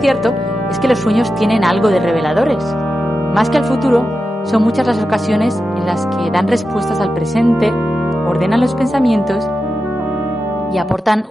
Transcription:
0.00 2.25 A#1 medium
0.00 0.39 D3 medium
0.00 1.17 G3 medium
0.00 2.21 G4 medium
0.00 2.27 D5 medium
0.39 0.76 D#3 medium
0.77 1.14 D3 medium
1.15 1.52 C3 medium
1.15 1.53 A3 medium
1.51 1.88 D3 medium
1.51 2.28 A#3 medium
1.90 2.25 D3 medium
2.25 4.15 D#2 medium
2.25 2.99 D#3 medium
2.25 3.37 G3 medium
2.25 6.32 A#4 medium
2.25 7.10 D#5 medium
3.01 3.36 F3 medium
3.37 3.73 D#3 medium
3.37 3.77 A#3 medium
3.74 5.01 G3 medium
3.74 4.09 A3 medium
4.10 4.48 G3 medium
4.46 6.59 G2 medium
4.46 5.55 D#3 medium
5.18 5.53 F3 medium
5.54 5.90 D#3 medium
5.54 5.91 F3 medium
5.90 6.64 G3 medium
5.90 6.28 C4 medium
6.27 6.44 A#3 medium
6.44 6.63 D#4 medium
6.63 8.83 D#2 medium
6.63 7.37 A#3 medium
6.63 7.11 G4 medium
6.63 8.83 A#4 medium
7.38 7.75 A3 medium
7.38 8.14 F4 medium
7.38 8.89 C#5 medium
7.76 8.11 G3 medium
8.12 8.86 G3 medium
8.12 8.49 D#4 medium
8.48 8.89 C4 medium
8.87 10.80 D2 medium
8.87 9.61 A3 medium
8.87 9.63 D4 medium
8.87 10.92 F#4 medium
8.87 10.92 D5 medium
9.61 10.37 F#3 medium
9.61 9.80 D#4 medium
9.82 10.02 F#4 medium
10.01 10.39 D#4 medium
10.37 10.74 G3 medium
10.37 10.74 D4 medium
10.74 10.92 F#3 medium

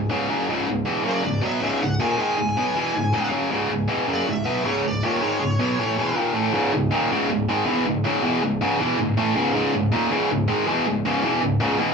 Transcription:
0.10 0.29 C#2 medium
0.10 0.30 G#2 medium
0.10 0.29 C#3 medium
0.30 0.49 F#2 medium
0.30 0.48 C#3 medium
0.30 0.49 F#3 medium
0.49 0.67 C#2 medium
0.49 0.67 G#2 medium
0.49 0.68 C#3 medium
0.68 0.84 C#2 medium
0.68 0.84 G#2 medium
0.85 1.04 E2 medium
0.85 1.05 B2 medium
0.85 1.05 E3 medium
1.05 1.24 F#2 medium
1.05 1.24 C#3 medium
1.05 1.25 F#3 medium
1.09 1.47 D5 medium
1.24 1.40 C#2 medium
1.24 1.40 G#2 medium
1.41 1.61 B2 medium
1.41 1.62 F#3 medium
1.41 1.62 B3 medium
1.47 1.64 E5 medium
1.61 1.81 C#2 medium
1.61 1.80 G#2 medium
1.61 1.82 C#3 loud
1.61 1.84 E5 medium
1.81 1.97 C#2 medium
1.81 1.97 G#2 medium
1.81 2.00 F#5 medium
2.00 2.18 D#2 medium
2.00 2.18 A#2 medium
2.00 2.18 D#3 loud
2.00 2.19 G#5 loud
2.18 2.37 G#2 medium
2.18 2.38 D#3 medium
2.18 2.38 G#3 medium
2.18 3.30 G#5 medium
2.37 2.54 C#2 medium
2.37 2.54 G#2 medium
2.57 2.75 B2 medium
2.57 2.76 F#3 medium
2.57 2.76 B3 medium
2.75 2.95 E2 medium
2.75 2.95 B2 medium
2.75 2.95 E3 loud
2.96 3.11 C#2 medium
2.96 3.12 G#2 medium
3.13 3.31 C#2 medium
3.13 3.32 G#2 medium
3.13 3.31 C#3 medium
3.31 3.50 F#2 medium
3.31 3.50 C#3 medium
3.31 3.51 F#3 medium
3.50 3.68 C#2 medium
3.50 3.68 G#2 medium
3.50 3.71 C#3 loud
3.69 3.86 C#2 medium
3.69 3.86 G#2 medium
3.88 4.07 E2 medium
3.88 4.08 B2 medium
3.88 4.08 E3 medium
4.08 4.27 F#2 medium
4.08 4.27 C#3 medium
4.08 4.28 F#3 medium
4.14 4.31 D5 medium
4.27 4.43 C#2 medium
4.27 4.44 G#2 medium
4.27 4.65 E5 medium
4.45 4.64 B2 medium
4.45 4.63 F#3 medium
4.45 4.64 B3 medium
4.64 4.83 C#2 medium
4.64 4.83 G#2 loud
4.64 4.84 C#3 medium
4.68 4.88 C#5 medium
4.84 5.00 C#2 medium
4.84 5.00 G#2 medium
4.84 5.05 D5 medium
5.03 5.21 D#2 medium
5.03 5.22 A#2 medium
5.03 5.21 D#3 medium
5.03 6.18 C#5 medium
5.22 5.40 G#2 medium
5.22 5.40 D#3 medium
5.22 5.41 G#3 medium
5.41 5.56 C#2 medium
5.41 5.57 G#2 medium
5.59 5.78 B2 medium
5.59 5.79 F#3 medium
5.59 5.79 B3 medium
5.79 5.97 A2 medium
5.79 5.97 E3 medium
5.79 5.98 A3 loud
5.97 6.15 E2 medium
5.97 6.16 B2 medium
5.97 6.16 E3 medium
6.15 6.33 D#2 medium
6.15 6.34 A#2 medium
6.15 6.34 D#3 loud
6.34 6.53 A2 medium
6.34 6.53 E3 medium
6.34 6.53 A3 medium
6.53 6.72 C#2 medium
6.53 6.72 G#2 loud
6.53 6.73 C#3 loud
6.73 6.89 C#2 medium
6.73 6.89 G#2 medium
6.91 7.10 D#2 medium
6.91 7.10 A#2 medium
6.91 7.10 D#3 loud
7.11 7.28 C#2 medium
7.11 7.28 G#2 medium
7.11 7.30 C#3 loud
7.30 7.45 C#2 medium
7.30 7.45 G#2 medium
7.49 7.65 G#2 loud
7.49 7.66 D#3 loud
7.49 7.66 G#3 loud
7.65 7.85 E2 loud
7.65 7.85 B2 loud
7.65 7.85 E3 loud
7.87 8.02 C#2 medium
7.87 8.02 G#2 medium
8.05 8.23 C#2 loud
8.05 8.23 G#2 loud
8.05 8.23 C#3 loud
8.23 8.42 E2 loud
8.23 8.42 B2 loud
8.23 8.42 E3 loud
8.43 8.58 C#2 medium
8.43 8.58 G#2 medium
8.61 8.79 C#2 medium
8.61 8.80 G#2 loud
8.61 8.80 C#3 loud
8.79 8.98 E2 loud
8.79 8.98 B2 loud
8.79 8.98 E3 loud
8.98 9.14 C#2 medium
8.98 9.14 G#2 medium
9.17 9.35 A2 loud
9.17 9.35 E3 loud
9.17 9.36 A3 loud
9.35 9.53 C#2 loud
9.35 9.53 G#2 loud
9.35 9.54 C#3 loud
9.54 9.73 C#2 loud
9.54 9.73 G#2 loud
9.54 9.73 C#3 loud
9.74 9.89 C#2 medium
9.74 9.89 G#2 medium
9.92 10.10 D#2 medium
9.92 10.10 A#2 loud
9.92 10.11 D#3 loud
10.11 10.29 C#2 medium
10.11 10.29 G#2 medium
10.11 10.30 C#3 loud
10.31 10.45 C#2 medium
10.31 10.45 G#2 medium
10.48 10.66 G#2 loud
10.48 10.67 D#3 loud
10.48 10.67 G#3 loud
10.67 10.85 E2 loud
10.67 10.85 B2 loud
10.67 10.86 E3 loud
10.87 11.01 C#2 medium
10.87 11.01 G#2 medium
11.05 11.23 C#2 loud
11.05 11.23 G#2 loud
11.05 11.24 C#3 loud
11.23 11.41 E2 medium
11.23 11.42 B2 medium
11.23 11.42 E3 loud
11.42 11.57 C#2 medium
11.42 11.57 G#2 medium
11.60 11.79 C#2 medium
11.60 11.79 G#2 medium
11.60 11.79 C#3 loud
11.79 11.94 E2 loud
11.79 11.94 B2 loud
11.79 11.94 E3 loud

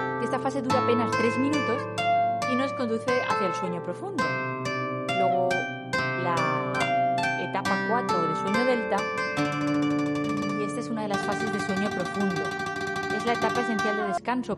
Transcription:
0.00 0.72 C3 soft
0.00 2.23 G4 medium
0.00 0.69 A4 medium
0.00 0.98 C5 medium
0.00 0.44 D5 medium
0.70 3.33 A2 soft
0.70 2.89 A4 medium
1.12 1.81 C5 medium
1.53 1.81 D5 medium
1.81 2.41 C5 medium
1.98 3.64 F5 medium
2.42 4.26 D5 medium
3.08 4.18 C5 medium
3.30 3.72 A4 medium
3.72 5.49 G4 medium
4.18 5.97 C3 soft
4.18 5.93 C5 medium
4.65 5.36 D5 medium
5.08 5.36 F5 medium
5.36 6.37 D5 medium
5.51 6.74 G5 medium
5.93 7.91 C5 medium
5.98 8.53 C3 soft
6.37 8.22 D5 medium
6.74 7.23 G5 medium
6.80 8.47 F5 medium
7.18 8.63 A5 medium
7.23 8.79 G5 medium
7.65 10.25 G3 soft
7.65 10.01 G4 medium
8.09 10.28 A4 medium
8.47 8.98 D5 soft
8.54 9.17 C5 medium
8.98 9.38 D5 medium
9.17 11.16 C5 medium
9.37 12.02 D3 soft
9.37 9.44 D5 medium
9.45 9.52 D5 soft
9.52 9.60 D5 soft
9.61 9.67 D5 soft
9.67 9.74 D5 soft
9.74 9.82 D5 soft
9.82 9.90 D5 soft
9.90 9.98 D5 soft
9.98 10.05 D5 soft
10.06 10.15 D5 soft
10.15 10.24 D5 soft
10.24 10.29 D5 soft
10.29 10.37 D5 soft
10.37 10.42 D5 soft
10.42 10.49 D5 soft
10.49 12.34 D5 soft
11.14 11.22 G4 medium
11.23 11.31 G4 soft
11.32 11.39 G4 soft
11.40 11.46 G4 soft
11.47 11.53 G4 soft
11.53 11.59 G4 soft
11.59 11.68 G4 soft
11.69 11.76 G4 soft
11.76 11.85 G4 soft
11.85 11.91 G4 soft
11.91 11.99 G4 soft
12.00 12.05 G4 soft
12.05 12.14 G4 soft
12.14 12.20 G4 soft
12.20 12.30 G4 soft
12.30 12.36 G4 soft
12.36 12.44 G4 soft
12.44 12.51 G4 soft
12.51 12.59 G4 soft
12.59 12.66 G4 soft
12.66 12.75 G4 soft
12.76 12.80 G4 soft
12.81 12.86 G4 soft
12.87 12.95 G4 soft
12.96 13.02 G4 medium
13.03 13.09 G4 soft
13.10 13.19 G4 medium
13.20 13.27 G4 soft
13.27 13.34 G4 medium
13.34 13.41 G4 soft
13.42 13.49 G4 medium
13.49 13.55 G4 medium
13.55 13.78 G4 medium
13.79 14.04 G4 medium
14.04 14.18 F4 medium

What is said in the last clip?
que esta fase dura apenas 3 minutos y nos conduce hacia el sueño profundo. Luego la etapa 4 de sueño delta, y esta es una de las fases de sueño profundo. Es la etapa esencial de descanso